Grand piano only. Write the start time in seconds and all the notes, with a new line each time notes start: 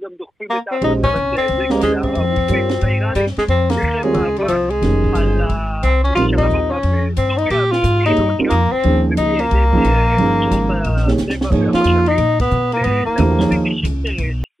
0.82 G#3 C#4 G4 C5 D#5
1.70 G#3 C#4 G4 C5 D#5
2.49 G3 C4 F4 A#4 C#5
4.03 G3 C4 F4 A#4 C#5
4.81 D#3 G#3 C#4 G4 A#4
6.17 G3 C4 D#4 F4 A#4
8.06 A#3 D#4 G4 G#4 C#5
8.39 G3 C4 D#4 F4 A#4
8.84 F3 A#3 C#4 D#4 G#4
9.72 F3 A#3 C#4 D#4 G#4
10.18 F3 A#3 C#4 D#4 G#4
11.05 A#3 D#4 G4 G#4 C#5
11.50 F3 A#3 D#4 G#4 C#5
13.18 E3 A3 D4 G4 C5
13.39 F3 A#3 D#4 G#4 C#5